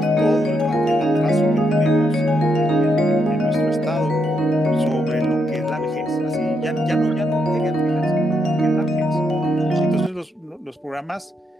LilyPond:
<<
  \new Staff \with { instrumentName = "Vibraphone" } { \time 3/4 \key fis \major \tempo 4 = 107 dis''16 gis'16 r16 cis''16 gis''16 ais'16 eis''16 gis'16 dis''16 cis''16 r16 eis''16 | dis''16 gis'16 r16 cis''16 gis''16 ais'16 eis''16 gis'16 dis''16 cis''16 r16 eis''16 | dis''16 ais'16 r16 cis''16 ais''16 b'16 fis''16 ais'16 dis''16 cis''16 r16 fis''16 | dis''16 ais'16 r16 cis''16 ais''16 b'16 fis''16 ais'16 dis''16 cis''16 r16 fis''16 |
eis''16 ais'16 r16 dis''16 ais''16 cis''16 fis''16 ais'16 eis''16 dis''16 r16 fis''16 | eis''16 ais'16 r16 dis''16 ais''16 cis''16 fis''16 ais'16 eis''16 dis''16 r16 fis''16 | }
  \new Staff \with { instrumentName = "Grand piano" } { \time 3/4 \key fis \major r16 dis'16 r8. eis'16 r16 dis'16 r16 eis'16 r16 gis'16 | r16 dis'16 r8. eis'16 r16 dis'16 r16 eis'16 r16 gis'16 | r16 dis'16 r8. fis'16 r16 dis'16 r16 fis'16 r16 ais'16 | r16 dis'16 r8. fis'16 r16 dis'16 r16 fis'16 r16 ais'16 |
r16 dis'16 r8. eis'16 r16 dis'16 r16 eis'16 r16 fis'16 | r16 dis'16 r8. eis'16 r16 dis'16 r16 eis'16 r16 fis'16 | }
  \new Staff \with { instrumentName = "Marimba" } { \clef bass \time 3/4 \key fis \major dis16 ais16 r8 dis16 r8 cis'16 dis16 gis16 ais16 r16 | dis16 ais16 r8 dis16 r8 cis'16 dis16 gis16 ais16 r16 | dis16 b16 r8 dis16 r8 cis'16 dis16 ais16 b16 r16 | dis16 b16 r8 dis16 r8 cis'16 dis16 ais16 b16 r16 |
dis16 ais16 r8 dis16 r8 cis'16 dis16 fis16 ais16 r16 | dis16 ais16 r8 dis16 r8 cis'16 dis16 fis16 ais16 r16 | }
>>